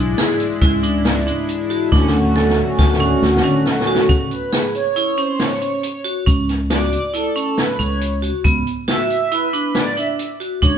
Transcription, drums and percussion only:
0.18 snare, closed hi-hat
0.40 closed hi-hat
0.61 kick, snare, closed hi-hat
0.83 closed hi-hat
1.05 snare, closed hi-hat
1.27 closed hi-hat
1.48 closed hi-hat
1.71 closed hi-hat
1.92 kick, snare
2.07 snare
2.36 snare
2.50 snare
2.79 kick, snare
2.93 snare
3.22 snare
3.37 snare
3.66 snare
3.80 snare
3.95 snare
4.09 kick, closed hi-hat
4.31 closed hi-hat
4.53 snare, closed hi-hat
4.75 closed hi-hat
4.96 closed hi-hat
5.17 closed hi-hat
5.40 snare, closed hi-hat
5.61 closed hi-hat
5.83 closed hi-hat
6.05 closed hi-hat
6.27 kick, closed hi-hat
6.49 snare, closed hi-hat
6.70 snare, closed hi-hat
6.92 closed hi-hat
7.14 closed hi-hat
7.36 closed hi-hat
7.58 snare, closed hi-hat
7.79 closed hi-hat
8.01 closed hi-hat
8.23 closed hi-hat
8.45 kick, closed hi-hat
8.67 closed hi-hat
8.88 snare, closed hi-hat
9.10 closed hi-hat
9.32 closed hi-hat
9.53 closed hi-hat
9.75 snare, closed hi-hat
9.97 closed hi-hat
10.19 closed hi-hat
10.41 closed hi-hat
10.63 kick, closed hi-hat

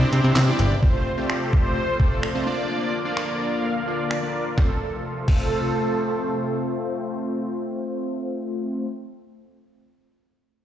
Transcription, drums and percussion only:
0.13 closed hi-hat
0.36 snare, clap, closed hi-hat, tambourine
0.59 closed hi-hat
0.83 kick
1.30 finger snap
1.53 kick
2.00 kick
2.23 finger snap
3.17 finger snap
4.11 finger snap
4.58 kick, snare
5.28 kick, crash

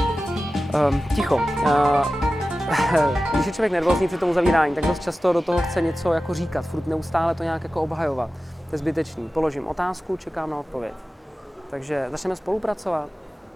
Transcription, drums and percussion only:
0.08 high conga, low conga, maracas
0.17 closed hi-hat, low conga, low agogo, maracas
0.26 maracas
0.36 closed hi-hat, muted conga, high conga, low conga
0.45 low conga
0.54 snare, closed hi-hat, low agogo
0.64 high conga, low conga
0.72 closed hi-hat, muted conga, maracas
0.82 low conga
0.92 kick, closed hi-hat, high conga, low agogo
1.01 low conga, maracas
1.10 kick, closed hi-hat, low agogo, maracas
1.30 closed hi-hat
1.48 closed hi-hat, low agogo
1.57 maracas
1.66 snare, closed hi-hat, maracas
1.84 closed hi-hat, low agogo
1.95 maracas
2.03 closed hi-hat, maracas
2.13 maracas
2.22 kick, closed hi-hat, low agogo
2.31 maracas
2.40 closed hi-hat, low agogo, maracas
2.50 maracas
2.60 closed hi-hat
2.78 snare, closed hi-hat, low agogo
2.96 closed hi-hat, maracas
3.15 kick, closed hi-hat, low agogo
3.25 maracas
3.34 kick, snare, low agogo, maracas
3.90 kick, snare, low agogo, maracas
4.46 kick, snare, low agogo, maracas
4.83 kick, snare, low agogo, maracas
5.57 kick, crash, low agogo, maracas

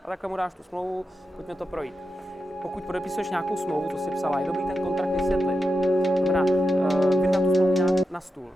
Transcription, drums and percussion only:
0.47 closed hi-hat
0.69 closed hi-hat
0.90 closed hi-hat
1.02 closed hi-hat
1.12 closed hi-hat
1.33 closed hi-hat
1.54 closed hi-hat
1.76 closed hi-hat
1.88 closed hi-hat
1.97 closed hi-hat
2.19 closed hi-hat
2.40 closed hi-hat
2.62 closed hi-hat
2.74 closed hi-hat
2.83 closed hi-hat
3.05 closed hi-hat
3.26 closed hi-hat
3.48 closed hi-hat
3.60 closed hi-hat
3.69 closed hi-hat
3.90 closed hi-hat
4.12 closed hi-hat
4.33 closed hi-hat
4.45 closed hi-hat
4.55 closed hi-hat
4.76 closed hi-hat
4.97 closed hi-hat
5.19 closed hi-hat
5.31 closed hi-hat
5.40 closed hi-hat
5.62 closed hi-hat
5.83 closed hi-hat
6.05 closed hi-hat
6.16 closed hi-hat
6.26 closed hi-hat
6.47 closed hi-hat
6.69 closed hi-hat
6.90 closed hi-hat
7.02 closed hi-hat
7.12 closed hi-hat
7.33 closed hi-hat
7.55 closed hi-hat
7.76 closed hi-hat
7.88 closed hi-hat
7.97 closed hi-hat

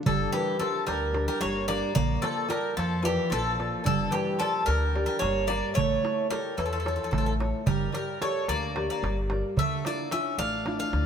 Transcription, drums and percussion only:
0.06 darbuka dum
0.34 darbuka tek
0.60 darbuka tek
0.88 darbuka tek
1.14 darbuka tek
1.42 darbuka tek
1.69 darbuka tek
1.96 darbuka dum
2.24 darbuka tek
2.51 darbuka tek
2.79 darbuka tek
3.06 darbuka tek
3.32 darbuka tek
3.60 darbuka tek
3.87 darbuka dum
4.14 darbuka tek
4.41 darbuka tek
4.68 darbuka tek
4.96 darbuka tek
5.22 darbuka tek
5.50 darbuka tek
5.78 darbuka dum
6.05 darbuka tek
6.18 darbuka tek
6.31 darbuka tek
6.59 darbuka tek
6.73 darbuka tek
6.86 darbuka tek
7.13 darbuka tek, darbuka dum
7.27 darbuka tek
7.40 darbuka tek
7.54 darbuka tek
7.67 darbuka dum
7.95 darbuka tek
8.22 darbuka tek
8.48 darbuka tek
8.76 darbuka tek
9.04 darbuka tek
9.30 darbuka tek
9.57 darbuka dum
9.85 darbuka tek
10.11 darbuka tek
10.39 darbuka tek
10.66 darbuka tek
10.93 darbuka tek

